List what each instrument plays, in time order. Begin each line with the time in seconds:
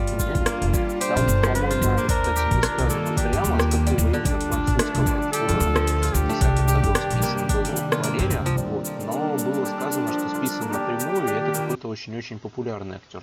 Already playing: upright bass G1, kora G3, analog synth pad G3 D4 A4 A#4, duduk F4
0.07 open hi-hat
0.19 kora F4, kick, shaker
0.35 upright bass D2, kick, open hi-hat, shaker
0.46 kora A#3, cross-stick, open hi-hat, shaker
0.62 upright bass F1, open hi-hat
0.74 kora G3, kick, shaker
0.90 shaker
1.01 kora G4, duduk C5, open hi-hat, shaker
1.16 upright bass A#1, kora F4, open hi-hat, shaker
1.27 upright bass G1, shaker
1.43 kora F3, cross-stick, shaker
1.55 duduk C5, open hi-hat, shaker
1.71 kora F4, open hi-hat, shaker
1.81 upright bass G1, shaker
1.98 kora A#3, shaker
2.09 upright bass D#2, analog synth pad D#3 A#3 F4 G4, kora D4, duduk A#4, kick, open hi-hat, shaker
2.24 open hi-hat
2.36 kora G4, shaker
2.51 upright bass A#1, kick, open hi-hat, shaker
2.63 kora D4, cross-stick, open hi-hat, shaker
2.78 upright bass C2, open hi-hat
2.90 kora A#3, duduk A4, shaker
3.06 shaker
3.17 kora D4, duduk G4, kick, open hi-hat, shaker
3.32 upright bass G2, kora G3, open hi-hat, shaker
3.44 upright bass D#2, shaker
3.60 kora A#3, cross-stick, shaker
3.71 open hi-hat, shaker
3.87 kora G3, open hi-hat, shaker
3.98 upright bass D#2, shaker
4.13 kora D3, shaker
4.25 upright bass D2, analog synth pad D3 A3 D4 F4, kora G3, duduk D4, kick, open hi-hat, shaker
4.41 open hi-hat
4.52 kora F4, kick, shaker
4.67 upright bass A1, kick, open hi-hat, shaker
4.79 kora A3, cross-stick, open hi-hat, shaker
4.95 upright bass C2, open hi-hat
5.06 kora G3, kick, shaker
5.22 shaker
5.32 kora G4, duduk A4, open hi-hat, shaker
5.49 upright bass F2, kora F4, open hi-hat, shaker
5.60 upright bass D2, shaker
5.75 kora F3, cross-stick, shaker
5.87 open hi-hat, shaker
6.02 kora F4, open hi-hat, shaker
6.13 upright bass D2, duduk G4, shaker
6.29 kora A3, shaker
6.41 upright bass C2, analog synth pad C3 D#3 G3, kora D4, kick, open hi-hat, shaker
6.57 open hi-hat
6.68 kora G4, shaker
6.84 upright bass G1, kick, open hi-hat, shaker
6.95 kora D4, cross-stick, open hi-hat, shaker
7.10 upright bass A#1, open hi-hat, shaker
7.22 kora A#3, shaker
7.38 shaker
7.49 kora D4, kick, open hi-hat, shaker
7.65 kora G3, open hi-hat, shaker
7.76 shaker
7.92 kora F4, cross-stick, shaker
8.04 kora A#3, open hi-hat, shaker
8.19 upright bass G1, kora C4, kick, open hi-hat, shaker
8.30 upright bass D#2, shaker
8.46 upright bass C2, kora F3, open hi-hat, shaker
8.57 kora G3, analog synth pad G3 D4 A4 A#4, shaker
8.84 kora F4, shaker
9.00 shaker
9.11 kora A#3, duduk D4, shaker
9.38 kora G3, shaker
9.54 shaker
9.65 kora G4, shaker
9.80 kora F4, shaker
9.92 shaker
10.07 kora F3, shaker
10.19 shaker
10.34 kora F4, shaker
10.46 shaker
10.62 kora A#3, shaker
10.73 analog synth pad D#3 A#3 F4 G4, kora D4, duduk G4, shaker
11.00 kora G4, shaker
11.16 shaker
11.27 kora D4, shaker
11.54 kora A#3, shaker
11.70 shaker